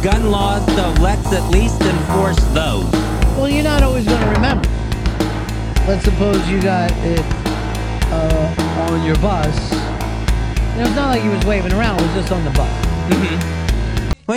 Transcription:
0.12 fingered electric bass A1, kick, open hi-hat
0.40 fingered electric bass A1, open hi-hat
0.67 fingered electric bass G1, snare, open hi-hat
0.96 fingered electric bass A1, kick, open hi-hat
1.24 fingered electric bass A1, open hi-hat
1.53 fingered electric bass A1, kick, open hi-hat
1.80 fingered electric bass D2, snare, open hi-hat
2.09 fingered electric bass E2, open hi-hat
2.37 fingered electric bass A1, kick, open hi-hat
2.65 fingered electric bass A1, open hi-hat
2.93 fingered electric bass A1, snare, open hi-hat
3.22 kick, open hi-hat
3.50 fingered electric bass A1, open hi-hat
3.79 kick, open hi-hat
4.07 fingered electric bass A1, snare
4.21 high tom
4.35 mid tom
4.50 floor tom
4.64 fingered electric bass A1, kick, ride
4.92 kick, ride
5.06 kick, snare
5.20 fingered electric bass A1, snare, ride
5.47 fingered electric bass A1, ride
5.76 fingered electric bass A1, kick, ride
6.04 fingered electric bass A1, kick, ride
6.32 fingered electric bass G1, snare, ride
6.59 fingered electric bass A2, ride
6.89 fingered electric bass A1, kick, ride
7.17 fingered electric bass A1, kick, ride
7.31 kick
7.45 fingered electric bass A1, snare, ride
7.75 ride
8.02 fingered electric bass A1, kick, ride
8.30 fingered electric bass E2, kick, ride
8.57 fingered electric bass E2, snare, ride
8.88 ride
9.15 fingered electric bass A1, kick, ride
9.43 kick, ride
9.57 kick
9.70 fingered electric bass A1, snare, ride
10.00 fingered electric bass A1, ride
10.28 fingered electric bass A1, kick, ride
10.56 fingered electric bass A1, kick, ride
10.84 fingered electric bass G1, snare, ride
11.13 fingered electric bass A2, ride
11.41 fingered electric bass A1, kick, ride
11.70 fingered electric bass A1, kick, ride
11.84 kick, snare
11.97 fingered electric bass A1, snare, ride
12.27 ride
12.55 fingered electric bass A1, kick, ride
12.83 fingered electric bass E2, kick, ride
13.11 fingered electric bass E2, snare, ride
13.41 ride
13.69 fingered electric bass A1, kick, ride
13.97 kick, ride

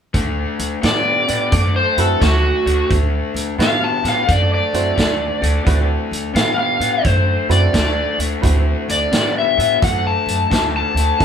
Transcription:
0.14 upright bass D2, overdriven electric guitar D3 A3, kick, closed hi-hat
0.59 upright bass D2, closed hi-hat
0.81 upright bass A2, overdriven electric guitar D3 B3, snare, closed hi-hat
0.86 electric slide guitar D5
1.28 upright bass A2, overdriven electric guitar D3 B3, closed hi-hat
1.51 upright bass F#2, overdriven electric guitar D3 A3, kick, closed hi-hat
1.76 electric slide guitar C5
1.97 upright bass F#2, upright piano C4 E4 F#4 B4, electric slide guitar A4, closed hi-hat
2.20 upright bass D2, overdriven electric guitar D3 A3, electric slide guitar F#4, kick, snare, closed hi-hat
2.66 upright bass D2, overdriven electric guitar D3 A3, closed hi-hat
2.89 upright bass D2, overdriven electric guitar D3 A3, kick, closed hi-hat
3.34 upright bass D2, closed hi-hat
3.58 upright bass A2, overdriven electric guitar D3 B3, upright piano B3 E4 F#4 B4, electric slide guitar F5, snare, closed hi-hat
3.84 electric slide guitar A5
4.03 upright bass A2, overdriven electric guitar D3 B3, snare, closed hi-hat
4.09 electric slide guitar F5
4.26 upright bass F#2, overdriven electric guitar D3 A3, kick, closed hi-hat
4.32 electric slide guitar D5
4.54 electric slide guitar D5
4.74 upright bass F#2, upright piano C4 E4 F#4 C5, closed hi-hat
4.96 upright bass D2, overdriven electric guitar D3 A3, kick, snare, closed hi-hat
5.41 upright bass D2, overdriven electric guitar D3 A3, closed hi-hat
5.65 upright bass D2, overdriven electric guitar D3 A3, upright piano C4 E4 F#4 B4, kick, closed hi-hat
6.11 upright bass D2, closed hi-hat
6.33 upright bass A2, overdriven electric guitar D3 B3, electric slide guitar F5, snare, closed hi-hat
6.59 electric slide guitar F5
6.80 upright bass A2, overdriven electric guitar D3 B3, closed hi-hat
7.03 upright bass F#2, overdriven electric guitar D3 A3, electric slide guitar C5, kick, closed hi-hat
7.49 upright bass F#2, upright piano C4 E4 F#4 B4, electric slide guitar D5, closed hi-hat
7.73 upright bass D2, overdriven electric guitar D3 A3, kick, snare, closed hi-hat
8.19 upright bass D2, overdriven electric guitar D3 A3, closed hi-hat
8.41 upright bass D2, overdriven electric guitar D3 A3, upright piano C4 E4 F#4 B4, kick, closed hi-hat
8.89 upright bass D2, electric slide guitar D5, closed hi-hat
9.12 upright bass A2, overdriven electric guitar D3 B3, snare, closed hi-hat
9.38 electric slide guitar E5
9.57 upright bass A2, overdriven electric guitar D3 B3, closed hi-hat
9.81 upright bass F#2, overdriven electric guitar D3 A3, electric slide guitar F#5, kick, closed hi-hat
10.07 electric slide guitar A5
10.26 upright bass F#2, closed hi-hat
10.50 upright bass D2, overdriven electric guitar D3 A3, kick, snare, closed hi-hat
10.77 electric slide guitar A5
10.94 upright bass D2, overdriven electric guitar D3 A3, closed hi-hat
11.19 upright bass G1, overdriven electric guitar G2 D3, upright piano B3 E4 F4 A4, kick, closed hi-hat

